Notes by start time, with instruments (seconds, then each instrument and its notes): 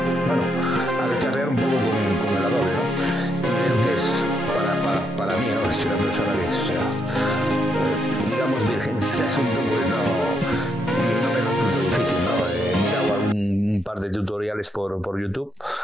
Already playing: analog synth pad C3 F3 G#3 F4, muted trumpet C5
0.05 clean electric guitar F3 G#3 C4 G#4, supersaw synth C4 F4 G#4
0.29 muted trumpet A#4
0.40 clean electric guitar F3 G#3 C4 G#4, supersaw synth C4 F4 G#4
0.75 clean electric guitar F3 G#3 C4 A#4, supersaw synth C4 F4 G4
0.88 muted trumpet C5
1.11 supersaw synth C4 F4 A#4
1.21 clean electric guitar F3 G#3 C4 G#4
1.57 clean electric guitar F3 G#3 C4 G#4, supersaw synth C4 F4 G#4
1.69 supersaw synth C4 F4 G4
1.91 analog synth pad C#3 F3 F4, clean electric guitar F3 G#3 C#4 G#4, supersaw synth C#4 F4 G#4
2.26 clean electric guitar F3 G#3 C#4 G#4, supersaw synth C#4 F4 G#4
2.61 clean electric guitar F3 G#3 C#4 A#4, supersaw synth C#4 F4 G#4
2.74 muted trumpet A#4
2.97 supersaw synth C#4 F4 A#4
3.08 clean electric guitar F3 G#3 C#4 G#4
3.43 clean electric guitar F3 G#3 C#4 G#4, supersaw synth C#4 F4 G#4, muted trumpet C5
3.55 supersaw synth C#4 F4 G#4
3.77 clean electric guitar F3 G#3 C#4 G#4, supersaw synth C#4 F4 G#4, analog synth pad D#4
4.02 muted trumpet A#4
4.13 clean electric guitar F3 G#3 C#4 G#4, supersaw synth C#4 F4 G#4
4.47 clean electric guitar F3 G#3 C#4 A#4, supersaw synth C#4 F4 G#4, muted trumpet D#5
4.83 supersaw synth C#4 F4 A#4
4.94 clean electric guitar F3 G#3 C#4 F4
5.29 clean electric guitar F3 G#3 C#4 A#4, supersaw synth C#4 F4 C#5
5.63 clean electric guitar G#2 D#3 G#3 C4 G#4, analog synth pad C3 D#3, supersaw synth C4 D#4 G#4
5.98 clean electric guitar G#2 D#3 G#3 C4 G#4, supersaw synth C4 D#4 G#4
6.33 clean electric guitar G#2 D#3 G#3 C4 A#4, supersaw synth C4 D#4 F4
6.46 muted trumpet A#4
6.69 supersaw synth C4 D#4 A#4
6.80 clean electric guitar G#2 D#3 G#3 C4 G#4
7.15 clean electric guitar G#2 D#3 G#3 C4 G#4, supersaw synth C4 D#4 G#4, muted trumpet C5
7.27 supersaw synth C4 D#4 F4
7.50 clean electric guitar G#2 D#3 G#3 C4 G#4, supersaw synth C4 D#4 G#4
7.74 muted trumpet A#4
7.85 clean electric guitar G#2 D#3 G#3 C4 G#4, supersaw synth C4 D#4 G#4
8.20 clean electric guitar G#2 D#3 G#3 C4 A#4, supersaw synth C4 D#4 F4
8.32 muted trumpet C5
8.55 supersaw synth C4 D#4 A#4
8.66 clean electric guitar G#2 D#3 G#3 C4 G#4
9.01 clean electric guitar G#2 D#3 G#3 C4 G#4, supersaw synth C4 D#4 G#4
9.13 supersaw synth C4 D#4 F4
9.36 clean electric guitar A#2 F3 A#3 C#4 A#4, analog synth pad C#3 F3 A#3 F4, supersaw synth C#4 F4 A#4, riser
9.70 clean electric guitar A#2 F3 A#3 C#4 A#4, supersaw synth C#4 F4 A#4
10.05 clean electric guitar A#2 F3 A#3 C#4 C5, supersaw synth C#4 F4 G#4
10.18 muted trumpet A#4
10.41 supersaw synth C#4 F4 C5
10.52 clean electric guitar A#2 F3 A#3 C#4 A#4
10.87 clean electric guitar A#2 F3 A#3 C#4 A#4, supersaw synth C#4 F4 A#4, muted trumpet C5
10.99 supersaw synth C#4 F4 G#4
11.22 clean electric guitar A#2 F3 A#3 C#4 A#4, supersaw synth C#4 F4 A#4
11.46 muted trumpet A#4
11.56 clean electric guitar A#2 F3 A#3 C#4 A#4, supersaw synth C#4 F4 A#4
11.91 clean electric guitar A#2 F3 A#3 C#4 C5, supersaw synth C#4 F4 G#4, muted trumpet D#5
12.27 supersaw synth C#4 F4 C5
12.38 clean electric guitar A#2 F3 A#3 C#4 G#4
12.73 clean electric guitar A#2 F3 A#3 C#4 C5, supersaw synth C#4 F4 A#4
12.85 supersaw synth C#4 F4 G#4
13.08 detuned saw bass F1, analog synth pad C3 F3 G#3 F4, clean electric guitar F3 G#3 C4 G#4, supersaw synth C4 F4 G#4, closed hi-hat, riser
13.20 closed hi-hat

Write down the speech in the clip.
bueno, a cacharrear un poco con, con el Adobe, ¿no? Y veo que es para, para, para mí, ¿no? Es una persona que, sea, eh, digamos, virgen este asunto, pues no, no me resultó difícil, ¿no? He mirado algún par de tutoriales por, por YouTube